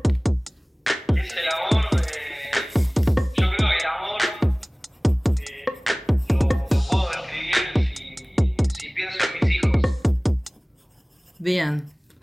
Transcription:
0.05 kick loud
0.05 closed hi-hat medium
0.26 kick medium
0.26 closed hi-hat medium
0.46 closed hi-hat medium
0.88 clap loud
0.88 closed hi-hat medium
1.09 kick loud
1.30 closed hi-hat medium
1.51 closed hi-hat medium
1.71 kick loud
1.71 closed hi-hat medium
1.92 kick medium
1.92 closed hi-hat medium
1.98 closed hi-hat medium
2.03 closed hi-hat medium
2.08 closed hi-hat medium
2.13 closed hi-hat medium
2.55 clap loud
2.55 closed hi-hat medium
2.76 kick loud
2.96 kick medium
2.96 closed hi-hat medium
3.07 kick medium
3.17 kick medium
3.17 cross-stick medium
3.17 open hi-hat soft
3.38 kick loud
3.38 closed hi-hat medium
3.59 kick medium
3.59 closed hi-hat medium
3.80 closed hi-hat medium
4.21 clap loud
4.21 closed hi-hat medium
4.42 kick loud
4.63 closed hi-hat medium
4.84 closed hi-hat medium
5.05 kick loud
5.05 closed hi-hat medium
5.26 kick medium
5.26 closed hi-hat medium
5.37 closed hi-hat soft
5.46 closed hi-hat medium
5.67 cross-stick medium
5.88 clap loud
5.88 closed hi-hat medium
6.09 kick loud
6.30 kick medium
6.30 closed hi-hat medium
6.41 kick medium
6.41 closed hi-hat medium
6.50 kick medium
6.50 cross-stick medium
6.50 closed hi-hat medium
6.71 kick loud
6.71 closed hi-hat medium
6.71 crash loud
6.92 kick medium
6.92 closed hi-hat medium
7.13 closed hi-hat medium
7.55 clap loud
7.55 closed hi-hat medium
7.76 kick loud
7.96 closed hi-hat medium
8.17 closed hi-hat medium
8.38 kick loud
8.38 closed hi-hat medium
8.59 kick medium
8.59 closed hi-hat medium
8.64 closed hi-hat medium
8.70 closed hi-hat medium
8.75 closed hi-hat medium
8.80 closed hi-hat medium
9.21 clap loud
9.21 closed hi-hat medium
9.42 kick loud
9.63 kick medium
9.63 closed hi-hat medium
9.74 kick medium
9.84 kick medium
9.84 cross-stick medium
9.84 open hi-hat soft
10.05 kick loud
10.05 closed hi-hat medium
10.26 kick medium
10.26 closed hi-hat medium
10.46 closed hi-hat medium

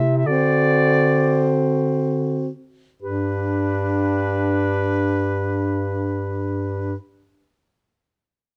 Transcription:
0.00 0.27 C3 soft
0.00 0.26 E4 soft
0.00 0.13 E5 medium
0.17 0.28 E5 soft
0.26 2.53 D3 soft
0.26 2.50 C4 soft
0.26 2.50 F#4 soft
0.26 1.55 D5 medium
3.02 6.94 G2 soft
3.02 6.94 D4 soft
3.02 6.95 G4 soft
3.02 6.95 B4 soft

